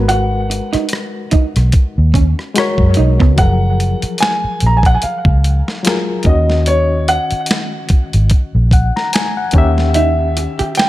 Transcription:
0.00 0.59 G#1 medium
0.00 1.19 G#3 medium
0.00 1.20 F#4 medium
0.00 1.20 A#4 medium
0.00 1.21 B4 medium
0.08 0.26 F#4 medium
0.08 2.51 F#5 medium
0.08 closed hi-hat medium
0.50 muted hollow-body jazz guitar stroke soft
0.50 closed hi-hat medium
0.73 0.86 D#4 medium
0.73 muted fingered electric bass stroke soft
0.73 cross-stick soft
0.73 closed hi-hat soft
0.89 closed hi-hat medium
0.93 cross-stick medium
1.31 1.48 D#4 medium
1.31 muted fingered electric bass stroke soft
1.31 kick medium
1.31 closed hi-hat medium
1.56 1.72 B1 medium
1.56 cross-stick soft
1.56 closed hi-hat soft
1.72 kick medium
1.72 closed hi-hat medium
1.98 2.33 D#2 medium
2.14 2.30 C#4 medium
2.14 kick medium
2.14 closed hi-hat medium
2.39 cross-stick soft
2.54 3.31 G#3 medium
2.54 3.32 F#4 medium
2.54 3.32 A#4 medium
2.54 muted hollow-body jazz guitar stroke soft
2.54 cross-stick loud
2.54 closed hi-hat medium
2.59 3.33 C#5 medium
2.78 2.94 F#2 medium
2.78 kick medium
2.94 3.13 D#4 medium
2.94 closed hi-hat medium
2.98 3.21 B1 medium
3.20 3.36 C#2 medium
3.20 3.32 B3 medium
3.20 kick medium
3.20 cross-stick soft
3.36 3.94 F#1 medium
3.36 4.90 F3 medium
3.36 4.89 F#3 medium
3.36 4.91 G#4 medium
3.36 4.22 F#5 medium
3.36 kick medium
3.36 closed hi-hat medium
3.41 4.91 A#4 medium
3.80 closed hi-hat medium
4.02 muted fingered electric bass stroke soft
4.02 closed hi-hat soft
4.18 4.68 G#5 loud
4.18 closed hi-hat medium
4.23 finger snap medium
4.23 snare medium
4.44 muted fingered electric bass stroke soft
4.60 4.97 A#1 medium
4.60 closed hi-hat medium
4.66 4.76 A#5 medium
4.77 4.86 G#5 medium
4.83 4.94 F#5 medium
4.83 kick medium
4.83 closed hi-hat soft
4.95 5.02 G#5 medium
5.02 5.81 F5 medium
5.02 muted fingered electric bass stroke soft
5.02 closed hi-hat medium
5.25 5.61 C#2 medium
5.25 kick medium
5.44 closed hi-hat medium
5.68 snare soft
5.83 6.24 F#3 medium
5.83 6.25 F4 medium
5.83 6.26 G#4 medium
5.83 closed hi-hat medium
5.87 6.27 A#4 medium
5.87 finger snap medium
5.87 snare loud
6.23 7.17 D#2 medium
6.23 7.77 D#3 medium
6.23 7.77 C#4 medium
6.23 6.64 D#5 medium
6.23 kick medium
6.23 closed hi-hat medium
6.27 7.78 F#4 medium
6.27 7.79 D#5 medium
6.50 snare soft
6.66 7.09 C#5 medium
6.66 closed hi-hat medium
7.08 8.27 F#5 medium
7.08 closed hi-hat medium
7.31 muted fingered electric bass stroke soft
7.31 closed hi-hat soft
7.46 closed hi-hat medium
7.51 finger snap medium
7.51 snare medium
7.89 muted fingered electric bass stroke soft
7.89 kick medium
7.89 closed hi-hat medium
8.13 8.29 G#1 medium
8.13 closed hi-hat soft
8.30 muted fingered electric bass stroke soft
8.30 kick medium
8.30 closed hi-hat medium
8.55 8.90 A#1 medium
8.71 8.94 F#5 medium
8.71 kick medium
8.71 closed hi-hat medium
8.96 9.13 A#5 medium
8.96 snare soft
9.13 9.35 G#5 medium
9.13 finger snap medium
9.13 snare loud
9.13 closed hi-hat medium
9.37 9.75 F#5 medium
9.51 10.46 D#2 medium
9.51 10.89 D#3 medium
9.51 10.89 C#4 medium
9.51 kick medium
9.51 closed hi-hat medium
9.56 10.89 G4 medium
9.56 10.89 E5 medium
9.78 snare soft
9.94 10.12 D#4 medium
9.94 10.79 E5 medium
9.94 closed hi-hat medium
10.37 muted hollow-body jazz guitar stroke soft
10.37 closed hi-hat medium
10.59 10.72 G4 medium
10.59 muted fingered electric bass stroke soft
10.59 closed hi-hat soft
10.75 10.89 G5 medium
10.75 closed hi-hat medium
10.79 finger snap medium
10.79 snare medium

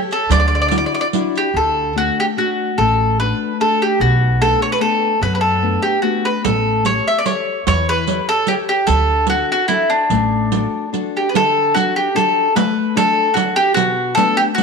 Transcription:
0.00 0.21 G4 soft
0.00 0.21 A4 medium
0.00 0.21 C#5 medium
0.11 0.31 A4 medium
0.11 riq soft
0.29 0.84 D2 medium
0.29 0.69 D3 medium
0.29 0.38 D5 loud
0.29 riq medium
0.40 0.46 D5 medium
0.48 0.54 D5 medium
0.55 0.60 D5 medium
0.62 0.67 D5 medium
0.68 1.05 D4 soft
0.68 1.05 E4 soft
0.68 1.05 F#4 medium
0.68 0.75 D5 medium
0.68 riq medium
0.78 0.84 D5 medium
0.86 0.92 D5 medium
0.94 1.00 D5 medium
1.01 1.06 D5 medium
1.13 1.48 D4 medium
1.13 1.48 E4 medium
1.13 1.48 F#4 medium
1.13 riq medium
1.35 1.57 G4 medium
1.35 riq soft
1.54 2.08 D2 medium
1.54 1.95 D3 medium
1.54 1.94 A4 medium
1.96 2.29 A3 soft
1.96 2.29 D4 soft
1.96 2.29 F#4 soft
1.96 2.19 F#4 medium
2.20 2.25 G4 medium
2.37 2.70 A3 medium
2.37 2.70 D4 soft
2.37 2.70 F#4 medium
2.37 2.76 F#4 medium
2.78 3.31 A1 medium
2.78 3.18 A3 medium
2.78 3.19 A4 medium
3.20 3.52 A3 soft
3.20 3.52 D4 soft
3.20 3.52 F#4 soft
3.20 3.57 B4 medium
3.60 3.92 A3 medium
3.60 3.92 D4 soft
3.60 3.93 F#4 medium
3.60 3.82 A4 medium
3.82 3.99 G4 medium
4.00 4.53 B1 medium
4.00 4.39 B2 medium
4.00 4.42 F#4 medium
4.41 4.73 A3 soft
4.41 4.73 B3 soft
4.41 4.73 D4 soft
4.41 4.61 A4 loud
4.62 4.71 C#5 medium
4.72 4.81 B4 medium
4.80 5.13 A3 medium
4.80 5.13 B3 soft
4.80 5.13 D4 soft
4.80 5.19 A4 medium
5.21 5.75 F#2 medium
5.21 5.61 F#3 medium
5.21 5.34 B4 medium
5.35 5.40 B4 medium
5.41 5.80 A4 medium
5.62 5.96 A3 soft
5.62 5.96 B3 soft
5.62 5.96 D4 soft
5.82 6.02 G4 medium
6.02 6.36 A3 soft
6.02 6.37 B3 soft
6.02 6.37 D4 medium
6.02 6.25 F#4 medium
6.25 6.44 B4 medium
6.45 6.98 A1 medium
6.45 6.85 A3 soft
6.45 6.85 A4 medium
6.45 riq medium
6.85 7.18 G4 soft
6.85 7.18 A4 soft
6.85 7.18 C#5 soft
6.85 7.08 C#5 medium
6.85 riq medium
7.08 7.16 E5 medium
7.18 7.26 D5 medium
7.26 7.58 G4 medium
7.26 7.59 A4 soft
7.26 7.64 C#5 medium
7.26 7.59 C#5 medium
7.26 riq medium
7.67 8.19 E2 medium
7.67 8.06 E3 medium
7.67 7.87 C#5 loud
7.67 riq medium
7.89 8.26 B4 loud
8.07 8.40 G4 soft
8.07 8.40 A4 soft
8.07 8.40 C#5 soft
8.07 riq medium
8.29 8.46 A4 loud
8.47 8.80 G4 medium
8.47 8.54 G4 medium
8.47 8.80 A4 soft
8.47 8.80 C#5 medium
8.47 riq medium
8.69 8.88 G4 medium
8.87 9.41 D2 medium
8.87 9.27 D3 medium
8.87 9.25 A4 loud
8.87 riq medium
9.27 9.61 D4 soft
9.27 9.61 F#4 soft
9.27 9.49 F#4 medium
9.27 9.61 A4 soft
9.27 riq medium
9.52 9.68 F#4 medium
9.68 10.03 D4 soft
9.68 9.88 E4 medium
9.68 10.02 F#4 medium
9.68 10.03 A4 medium
9.68 riq medium
9.90 10.89 D4 medium
10.10 10.64 A1 medium
10.10 10.51 A3 medium
10.10 riq medium
10.52 10.85 D4 soft
10.52 10.85 F#4 soft
10.52 10.86 A4 soft
10.52 riq medium
10.93 11.26 D4 soft
10.93 11.27 F#4 soft
10.93 11.27 A4 medium
10.93 riq soft
11.17 11.28 G4 medium
11.29 11.35 B4 soft
11.34 11.74 D3 medium
11.34 11.74 A4 medium
11.34 riq medium
11.75 12.08 D4 soft
11.75 11.96 F#4 medium
11.75 12.08 F#4 soft
11.75 12.08 A4 soft
11.75 riq medium
11.96 12.14 G4 medium
12.15 12.47 D4 medium
12.15 12.48 F#4 soft
12.15 12.56 A4 medium
12.15 12.48 A4 medium
12.15 riq medium
12.55 12.95 A3 medium
12.55 12.94 B4 medium
12.55 riq medium
12.96 13.28 D4 soft
12.96 13.28 F#4 soft
12.96 13.28 A4 soft
12.96 13.34 A4 loud
12.96 riq medium
13.34 13.68 D4 medium
13.34 13.55 F#4 medium
13.34 13.67 F#4 soft
13.34 13.68 A4 medium
13.34 riq medium
13.56 13.74 G4 loud
13.74 14.15 B2 medium
13.74 14.13 F#4 loud
13.74 riq medium
14.15 14.49 A3 soft
14.15 14.49 B3 soft
14.15 14.50 D4 medium
14.15 14.38 A4 loud
14.15 riq medium
14.37 14.42 G4 loud
14.55 14.62 A3 medium
14.55 14.62 F#4 medium
14.55 riq medium
14.59 14.62 B3 medium
14.59 14.62 D4 medium

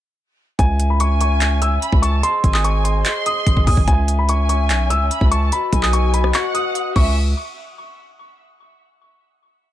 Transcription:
0.59 1.78 C#2 loud
0.59 2.22 C#4 medium
0.59 2.22 C#5 medium
0.59 2.22 E5 medium
0.59 2.22 G#5 medium
0.59 0.88 G#5 loud
0.59 kick loud
0.59 closed hi-hat medium
0.80 closed hi-hat medium
0.90 0.99 B5 medium
1.00 1.78 G#5 loud
1.00 1.18 C#6 medium
1.00 closed hi-hat medium
1.21 1.59 C#6 medium
1.21 closed hi-hat medium
1.41 clap loud
1.41 closed hi-hat medium
1.62 2.00 E6 medium
1.62 closed hi-hat medium
1.82 2.02 B5 medium
1.82 closed hi-hat medium
1.92 2.22 C#2 loud
1.92 kick medium
2.02 2.22 A5 medium
2.02 2.21 C#6 medium
2.02 closed hi-hat medium
2.23 3.86 G#4 medium
2.23 3.86 C5 medium
2.23 3.86 D#5 medium
2.23 2.52 C6 loud
2.23 closed hi-hat medium
2.44 3.03 G#1 loud
2.44 3.02 G#5 medium
2.44 kick loud
2.44 closed hi-hat medium
2.54 2.63 D#6 medium
2.54 clap loud
2.64 2.83 C#6 medium
2.64 closed hi-hat medium
2.84 3.23 C6 medium
2.84 closed hi-hat medium
3.05 3.63 C6 medium
3.05 clap loud
3.05 closed hi-hat medium
3.26 3.65 D#6 medium
3.26 closed hi-hat medium
3.47 3.56 G#1 loud
3.47 kick medium
3.47 closed hi-hat medium
3.57 3.67 G#1 loud
3.57 kick medium
3.67 3.77 D#2 loud
3.67 3.87 G#5 medium
3.67 3.85 D#6 medium
3.67 kick medium
3.67 open hi-hat medium
3.77 3.87 G#1 loud
3.77 kick loud
3.88 4.71 C#2 loud
3.88 5.50 C#4 medium
3.88 5.50 C#5 medium
3.88 5.50 E5 medium
3.88 4.17 G#5 loud
3.88 5.50 G#5 medium
3.88 kick loud
3.88 closed hi-hat medium
4.08 closed hi-hat medium
4.19 4.28 B5 medium
4.29 5.07 G#5 loud
4.29 4.47 C#6 medium
4.29 closed hi-hat medium
4.49 4.88 C#6 medium
4.49 closed hi-hat medium
4.70 4.92 B1 loud
4.70 clap loud
4.70 closed hi-hat medium
4.90 5.10 C#2 loud
4.90 5.29 E6 medium
4.90 closed hi-hat medium
5.11 5.31 B5 medium
5.11 closed hi-hat medium
5.21 5.51 C#2 loud
5.21 kick medium
5.31 5.51 A5 medium
5.31 5.50 C#6 medium
5.31 closed hi-hat medium
5.52 6.95 F#4 medium
5.52 6.95 B4 medium
5.52 6.95 D#5 medium
5.52 5.81 B5 medium
5.52 closed hi-hat medium
5.73 6.32 B1 loud
5.73 6.31 G#5 medium
5.73 kick loud
5.73 closed hi-hat medium
5.83 5.92 D#6 medium
5.83 clap loud
5.93 6.11 C#6 medium
5.93 closed hi-hat medium
6.14 6.32 B5 medium
6.14 closed hi-hat medium
6.24 cross-stick medium
6.34 6.92 F#5 medium
6.34 6.53 C#6 medium
6.34 clap loud
6.34 closed hi-hat medium
6.54 6.93 D#6 medium
6.54 closed hi-hat medium
6.75 closed hi-hat medium
6.96 7.34 C#2 loud
6.96 7.15 C#4 medium
6.96 7.15 C#5 medium
6.96 7.15 E5 medium
6.96 7.15 G#5 medium
6.96 7.15 C#6 medium
6.96 kick loud
6.96 crash medium

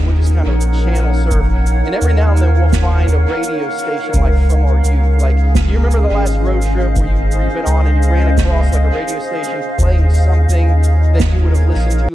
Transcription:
0.00 0.42 D#2 medium
0.00 0.77 C#4 medium
0.00 6.06 D#4 medium
0.00 5.39 A#4 medium
0.00 4.13 C#5 medium
0.00 4.13 F#5 medium
0.26 cabasa soft
0.35 12.09 F5 medium
0.46 1.83 A#1 medium
0.61 cabasa medium
0.95 cabasa medium
1.31 kick loud
1.31 cabasa medium
1.66 cabasa soft
2.01 3.05 D#2 loud
2.01 cabasa medium
2.37 cabasa soft
2.73 kick loud
2.73 snare medium
2.73 cabasa medium
3.08 3.26 D#2 medium
3.08 cabasa soft
3.43 cabasa medium
3.78 cabasa medium
4.13 4.82 C#2 loud
4.13 11.80 C#4 medium
4.13 kick loud
4.13 cabasa medium
4.37 11.82 G#4 medium
4.50 cabasa soft
4.84 6.07 C#2 medium
4.84 cabasa medium
5.19 cabasa soft
5.45 11.10 D#5 medium
5.54 9.78 C5 medium
5.54 kick loud
5.54 snare medium
5.54 cabasa medium
5.91 cabasa soft
6.10 7.48 G#1 loud
6.26 cabasa medium
6.62 cabasa soft
6.96 kick loud
6.96 cabasa medium
7.31 cabasa soft
7.66 8.70 C#2 medium
7.66 cabasa medium
8.03 cabasa soft
8.37 kick loud
8.37 snare medium
8.37 cabasa medium
8.73 8.91 C#2 medium
8.73 cabasa soft
9.08 cabasa medium
9.44 cabasa medium
9.78 10.46 D#2 loud
9.78 12.09 D#4 medium
9.78 kick loud
9.78 cabasa medium
10.06 12.09 C#5 medium
10.14 cabasa medium
10.28 12.09 A#4 medium
10.49 11.71 D#2 loud
10.49 cabasa medium
10.84 cabasa soft
11.20 kick loud
11.20 snare medium
11.20 cabasa medium
11.55 cabasa soft
11.75 12.09 A#1 medium
11.90 cabasa medium

